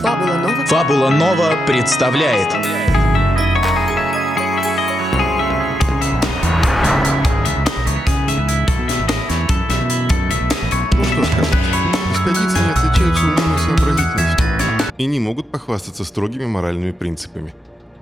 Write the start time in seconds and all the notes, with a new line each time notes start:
Already playing: E2 E3
0.06 C#3 D#4 G#4
0.27 B3 E5
0.48 D#4 D#5
0.68 E3 B3 C#5
0.91 G#4
1.09 G#2 A3 E5
1.20 B3
1.32 E4
1.51 C#3 D#4 G#4
1.72 B3 E5
1.92 D#4 D#5
2.13 E3 B3 C#5
2.33 G#4
2.53 G#2 A3 E5
2.64 B3
2.75 E4
2.95 F#2 E4 G#4
3.15 A3 E5
3.35 E4 D#5
3.55 F#3 A3 C#5
3.76 E4 G#4
3.96 C#3 A3 E5
4.16 G#4
4.36 F#2 E4 G#4
4.58 A3 E5
4.78 E4 D#5
4.98 F#3 A3 C#5
5.19 E4 G#4
5.39 C#3 A3 E5
5.60 G#4
5.79 C#2 C#3 D#4 G#4, kick, closed hi-hat
5.91 C#3
6.01 B3 E5, closed hi-hat
6.12 B1
6.22 D#4 D#5, snare, closed hi-hat
6.42 E2 E3 B3 C#5, closed hi-hat
6.63 G#1 G#4, kick, closed hi-hat
6.82 C#2 G#2 A3 E5, closed hi-hat
6.94 C#3 B3
7.04 E4, closed hi-hat
7.25 G#1 C#3 D#4 G#4, kick, closed hi-hat
7.45 C#2 B3 E5, closed hi-hat
7.56 C#2
7.66 D#4 D#5, snare, closed hi-hat
7.77 B1
7.85 C#2 E3 A3 C#5, closed hi-hat
7.96 B3
8.07 C#3 G#4, kick, snare, closed hi-hat
8.27 G#2 A3 E5, closed hi-hat
8.37 C#2 B3
8.48 E4, closed hi-hat
8.68 B1 B2 E4 A4, kick, closed hi-hat
8.78 B2
8.88 A3 E5, snare, closed hi-hat
8.99 A1
9.08 E4 D#5, snare, closed hi-hat
9.29 E2 E3 A3 C#5, snare, closed hi-hat
9.49 F#2 E4 A4, kick, closed hi-hat
9.69 B1 F#2 A3 E5, snare, closed hi-hat
9.80 B2
9.90 E4, closed hi-hat
10.09 F#2 B2 E4 A4, kick, closed hi-hat
10.31 B1 A3 E5, closed hi-hat
10.41 B1
10.50 E4 D#5, snare, closed hi-hat
10.62 A1
10.71 B1 A3 C#5, closed hi-hat
10.92 B2 E4 A4, kick, high tom
11.02 snare
11.11 F#2 A3 E5
11.23 D#2, snare
11.32 E4, floor tom
11.43 snare
11.51 F#2 G#4 B4, kick, crash
11.73 E4 C#5 B5, closed hi-hat
11.84 F#3
11.93 F#3 A3 A4 C#6, snare, closed hi-hat
12.05 F#2
12.14 G#4 C#5 E6, closed hi-hat
12.25 F#3
12.34 E4 F#6, closed hi-hat
12.55 F#2 C#3 G#4 G#5, snare, closed hi-hat
12.75 B1 A3 F#5 E6, closed hi-hat
12.95 E2 G#4 B4, kick, closed hi-hat
13.15 E4 C#5 D#6, closed hi-hat
13.26 E3
13.36 E3 C#4 G#4 C#6, snare, closed hi-hat
13.46 E2
13.57 G#4 B4, closed hi-hat
13.67 E3
13.77 E4 E6, kick, snare, closed hi-hat
13.97 E2 B2 G#4 F#5, closed hi-hat
14.17 E2 C#4 E5 G#6, closed hi-hat
14.38 A1 A2 F#4 B4 A6, kick, closed hi-hat
14.59 E4 C#5 G#6, snare, closed hi-hat
14.68 A2
14.79 E3 C#4 A4 F#6, snare, closed hi-hat